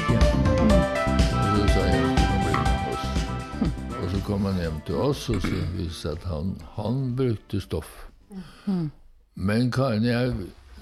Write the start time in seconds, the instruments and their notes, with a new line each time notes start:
Already playing: string section A3 A#3 D4, violin section D4 D5, clean electric guitar F4
0.00 clean electric guitar A4
0.08 fingered electric bass A#1, muted clean electric guitar stroke, closed hi-hat, high conga
0.21 clean electric guitar F4 A4 D5, grand piano D5, kick, snare, tambourine
0.33 fingered electric bass C2, muted clean electric guitar stroke, high tom, muted conga, high conga
0.37 violin section C4 C5
0.44 fingered electric bass A#1, violin section D4 D5, grand piano C5, muted clean electric guitar stroke, mid tom, tambourine, low conga
0.53 violin section E4 E5
0.58 fingered electric bass A#1, clean electric guitar F4 A4 D5, floor tom
0.62 violin section F4 F5
0.69 fingered electric bass C2, string section C3 G3 B3 E4, violin section G4 G5, clean electric guitar G4 B4 E5, grand piano D5, kick, closed hi-hat, tambourine
0.82 muted clean electric guitar stroke, closed hi-hat
0.95 clean electric guitar G4 B4 E5, grand piano E5, closed hi-hat, tambourine
1.07 fingered electric bass C2, clean electric guitar G4 B4 E5, closed hi-hat, tambourine
1.19 muted clean electric guitar stroke, kick, snare, tambourine, muted conga, high conga
1.30 fingered electric bass B1, clean electric guitar B4 E5, closed hi-hat
1.34 clean electric guitar G4
1.42 clean electric guitar G4 B4, closed hi-hat, tambourine, high conga
1.46 clean electric guitar E5
1.54 fingered electric bass D2, muted clean electric guitar stroke, closed hi-hat, tambourine
1.68 grand piano E5, kick, closed hi-hat, tambourine, low conga
1.80 fingered electric bass C2, muted clean electric guitar stroke, closed hi-hat, tambourine, muted conga
1.92 fingered electric bass C3, clean electric guitar G4 B4 E5, closed hi-hat, tambourine, high conga
2.05 muted clean electric guitar stroke, closed hi-hat, tambourine, high conga
2.17 clean electric guitar G4 B4 E5, grand piano G5, kick, snare, tambourine
2.29 fingered electric bass C2, muted clean electric guitar stroke, closed hi-hat, high conga
2.40 fingered electric bass A1, muted clean electric guitar stroke, open hi-hat, tambourine, low conga
2.52 fingered electric bass B1, clean electric guitar G4 B4 E5, closed hi-hat
2.65 fingered electric bass C2, clean electric guitar G4 B4 E5, grand piano G5, kick, closed hi-hat, tambourine
2.78 muted clean electric guitar stroke, closed hi-hat
2.92 clean electric guitar G4 B4 E5, closed hi-hat, tambourine
3.03 fingered electric bass C2, clean electric guitar G4 B4 E5, closed hi-hat
3.15 muted clean electric guitar stroke, kick, snare, tambourine, muted conga, high conga
3.27 fingered electric bass B1, clean electric guitar G4 B4 E5, closed hi-hat, muted conga
3.40 clean electric guitar G4 B4 E5, closed hi-hat, tambourine, high conga
3.52 fingered electric bass D2, muted clean electric guitar stroke, closed hi-hat, tambourine
3.65 kick, closed hi-hat, tambourine, muted conga, low conga
3.77 fingered electric bass C2, muted clean electric guitar stroke, closed hi-hat
3.89 fingered electric bass C3, clean electric guitar G4 B4 E5, closed hi-hat, tambourine, high conga
4.02 muted clean electric guitar stroke, closed hi-hat, high conga
4.07 violin section E4
4.13 violin section F4, clean electric guitar G4 B4 E5, kick, snare, tambourine
4.23 fingered electric bass C2, violin section G3 G4, muted clean electric guitar stroke, high conga
4.27 violin section A3 A4, closed hi-hat
4.37 fingered electric bass F1, violin section B3 B4, muted clean electric guitar stroke, open hi-hat, tambourine, low conga
4.46 violin section C4 C5
4.50 fingered electric bass G1, clean electric guitar G4 B4 E5, closed hi-hat
4.55 violin section D4 D5
4.63 fingered electric bass A#1, string section A3 A#3 D4, violin section E4 E5, clean electric guitar F4 A4 D5, kick, closed hi-hat, tambourine, muted conga
4.76 muted clean electric guitar stroke, closed hi-hat, muted conga
4.88 clean electric guitar F4 A4 D5, closed hi-hat, tambourine
5.00 fingered electric bass A#1, clean electric guitar F4 A4 D5, closed hi-hat, tambourine
5.12 muted clean electric guitar stroke, kick, snare, tambourine, muted conga, high conga
5.24 fingered electric bass A1, clean electric guitar F4 A4 D5, closed hi-hat, muted conga
5.36 clean electric guitar F4 A4 D5, closed hi-hat, tambourine, high conga
5.49 fingered electric bass C2, muted clean electric guitar stroke, closed hi-hat, tambourine
5.62 kick, closed hi-hat, tambourine, muted conga, low conga
5.74 fingered electric bass A#1, muted clean electric guitar stroke, closed hi-hat, tambourine, muted conga
5.86 fingered electric bass A#2, clean electric guitar F4 A4 D5, closed hi-hat, tambourine, high conga
5.99 muted clean electric guitar stroke, closed hi-hat, tambourine, high conga
6.11 clean electric guitar F4 A4 D5, kick, snare, tambourine
6.23 fingered electric bass C2, muted clean electric guitar stroke, closed hi-hat, high conga
6.34 fingered electric bass G1, muted clean electric guitar stroke, open hi-hat, tambourine, low conga
6.47 fingered electric bass F1, clean electric guitar F4 A4 D5, closed hi-hat
6.60 fingered electric bass G1, string section G3 C4 F4, clean electric guitar C4 F4 A4, violin section D4 D5, kick, snare, tambourine, muted conga, low conga
6.74 muted clean electric guitar stroke, snare, muted conga
6.86 clean electric guitar C4 F4 A4, snare, tambourine
6.98 fingered electric bass A1, clean electric guitar C4 F4 A4, snare
7.09 muted clean electric guitar stroke, kick, snare, tambourine, muted conga, high conga
7.22 fingered electric bass G1, clean electric guitar C4 F4 A4, snare
7.34 clean electric guitar C4 F4 A4, snare, tambourine, high conga
7.47 fingered electric bass C2, muted clean electric guitar stroke, snare
7.59 fingered electric bass G2, kick, snare, tambourine, muted conga, low conga
7.71 fingered electric bass G2, muted clean electric guitar stroke, snare, tambourine, muted conga
7.84 clean electric guitar C4 F4 A4, snare, tambourine, high conga
7.96 fingered electric bass G1, muted clean electric guitar stroke, snare, tambourine, high conga
8.08 muted clean electric guitar stroke, kick, snare, tambourine
8.20 fingered electric bass G2, clean electric guitar C4 F4 A4, snare, muted conga, high conga
8.31 muted clean electric guitar stroke, snare, tambourine, low conga
8.45 fingered electric bass F1, muted clean electric guitar stroke, snare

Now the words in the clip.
ikke hjem. Og så sa Jens du kan bli med oss. Og så kom han hjem til oss, og så viste det seg at han, han brukte stoff. Men Karen, jeg